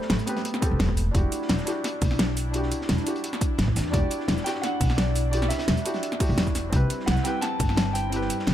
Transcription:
Already playing: A3 B3 C4 G4 A4 B5
0.02 snare
0.10 A1, snare, closed hi-hat
0.19 closed hi-hat, cabasa
0.26 B3 C4 G4 B4, closed hi-hat, cabasa
0.37 snare, closed hi-hat
0.45 closed hi-hat
0.54 snare, cabasa
0.60 B3 C4 G4 A4, kick, closed hi-hat, cabasa
0.71 E1
0.79 E1, snare, closed hi-hat
0.89 kick
0.97 D4 E4, closed hi-hat, open hi-hat, cabasa
1.11 E1 D4 E4, kick, closed hi-hat
1.16 F#4 G4
1.32 closed hi-hat, cabasa
1.42 snare
1.49 E1, snare, closed hi-hat
1.58 snare, cabasa
1.65 D4 E4 F#4 G4, snare, closed hi-hat, cabasa
1.84 snare, closed hi-hat
2.02 B1, kick, closed hi-hat, open hi-hat, cabasa
2.11 snare
2.19 snare, closed hi-hat
2.37 closed hi-hat, open hi-hat, cabasa
2.51 D4 E4, closed hi-hat
2.55 F#4 G4
2.63 snare
2.71 closed hi-hat, cabasa
2.81 snare
2.89 E1, snare, closed hi-hat
2.98 closed hi-hat, cabasa
3.03 D4 E4, closed hi-hat, cabasa
3.08 F#4 G4
3.16 closed hi-hat
3.24 closed hi-hat
3.33 snare, cabasa
3.41 kick, closed hi-hat, cabasa
3.58 A1, snare, closed hi-hat
3.68 kick
3.76 E2, snare, closed hi-hat, open hi-hat, cabasa
3.86 snare
3.91 E1 D4 E4 D5, kick, closed hi-hat
3.95 F#4 G4
4.11 closed hi-hat, cabasa
4.20 snare
4.28 E1, snare, closed hi-hat
4.38 snare, cabasa
4.44 D4 E4 F#4 G4 G5, snare, closed hi-hat, cabasa
4.55 snare
4.62 F#5, snare, closed hi-hat
4.81 B1, kick, closed hi-hat, open hi-hat, cabasa
4.90 snare
4.97 D5, snare, closed hi-hat
5.16 closed hi-hat, open hi-hat, cabasa
5.30 D4 E4 D5, closed hi-hat
5.34 F#4 G4
5.42 snare, cabasa
5.49 E5, snare, closed hi-hat, cabasa
5.59 snare, closed hi-hat
5.68 E1, snare, closed hi-hat
5.77 closed hi-hat, cabasa
5.84 D4 E4 F#4 G4, closed hi-hat, cabasa
5.94 snare, closed hi-hat
6.03 closed hi-hat
6.12 snare, cabasa
6.19 D4 E4 F#4 G4, kick, closed hi-hat, open hi-hat, cabasa
6.29 B1
6.38 E1, snare, closed hi-hat
6.47 kick, cabasa
6.55 snare, closed hi-hat, open hi-hat, cabasa
6.69 C2 G3 C4 E4, kick, closed hi-hat
6.74 G4 B4
6.90 closed hi-hat, cabasa
7.00 snare
7.06 C2 F#5, snare, closed hi-hat
7.17 snare, cabasa
7.24 C4 E4 G4 B4 G5, snare, closed hi-hat, cabasa
7.41 A5, snare, closed hi-hat
7.59 G1, kick, closed hi-hat, open hi-hat, cabasa
7.69 snare
7.77 snare, closed hi-hat
7.93 G5, closed hi-hat, open hi-hat, cabasa
8.09 C4 E4, closed hi-hat
8.14 G4 B4
8.21 snare
8.30 closed hi-hat, cabasa
8.39 snare
8.47 C2, snare, closed hi-hat

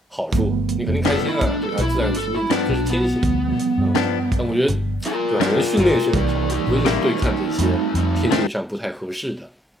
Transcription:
0.32 G1 F3 A3 B3, kick, closed hi-hat
0.69 closed hi-hat
0.87 F1
1.05 G2 F3 B3 D4 A4, snare, closed hi-hat
1.26 E4
1.41 D4, kick, closed hi-hat
1.63 A4
1.77 B1 E4, closed hi-hat
2.00 D4
2.14 G1 A4, closed hi-hat
2.35 E4
2.50 G2 F3 B3 D4, snare, closed hi-hat
2.69 B1
2.87 B3, closed hi-hat
3.23 D2 F3 G3 B3, kick, closed hi-hat
3.59 closed hi-hat
3.78 G2
3.95 G2 F3 B3 D4, snare, closed hi-hat
4.32 kick, closed hi-hat
4.68 G1, closed hi-hat
5.05 F4 A#4, closed hi-hat
5.40 G2 F3 B3 D4 F4 A#4, snare, closed hi-hat
5.77 G1 F4 A#4, closed hi-hat
6.13 C2 E3 A#3 D#4 G4 D5, kick, closed hi-hat
6.49 D#4 G4, closed hi-hat
6.67 A#1
6.85 C3 G3 A#3 D#4 E4 G4, snare, closed hi-hat
7.22 A#3 D#4, kick, closed hi-hat
7.58 F2 G3 A3 C4 D#4, closed hi-hat
7.94 F2 C4 D#4, closed hi-hat
8.31 F2 D#3 A3 C4 D#4, snare, closed hi-hat

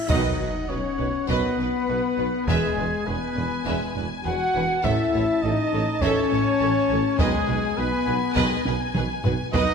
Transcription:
0.08 B1 B2 D#3 F#3 D#4 B4 D#5 F#5, taiko, sub drop
0.40 B1 B2 B4
0.68 B1 B2 C#4 F#4 B4 C#5
0.98 B1 B2 B4
1.28 B1 B2 D#3 F#3 B3 B4 D#5, taiko
1.58 B1 B2 B4
1.88 B1 B2 F#4 B4
2.18 B1 B2 B4
2.47 E1 E2 E3 G#3 G#4 B4 E5 G#5, taiko
2.77 E1 E2 B4
3.05 E1 E2 B3 G#4 B4
3.36 E1 E2 B4
3.65 E1 E2 E3 G#3 B4 E5, taiko
3.95 E1 E2 B4
4.23 E1 E2 F#4 G#4 B4 F#5
4.53 E1 E2 B4
4.83 A1 A2 E3 A3 E4 A4 E5 A5, taiko
5.13 A1 A2 A4 C#5
5.42 A1 A2 D#4 A4 D#5
5.72 A1 A2 A4 C#5
6.00 A1 A2 E3 A3 C#4 A4 C#5 E5, taiko
6.32 A1 A2 A4 C#5
6.60 A1 A2 A4
6.89 A1 A2 A4 C#5
7.19 B1 B2 D#3 G#3 G#4 B4 D#5 G#5, taiko
7.48 B1 B2 B4
7.76 B1 B2 B3 G#4 B4
8.05 B1 B2 B4
8.35 B1 B2 D#3 G#3 B4 D#5, taiko
8.65 B1 B2 B4, taiko high
8.95 B1 B2 G#4 B4, taiko mid
9.24 B1 B2 B4, taiko low
9.53 B1 B2 D#3 B3 D#4 B4 D#5 F#5, taiko

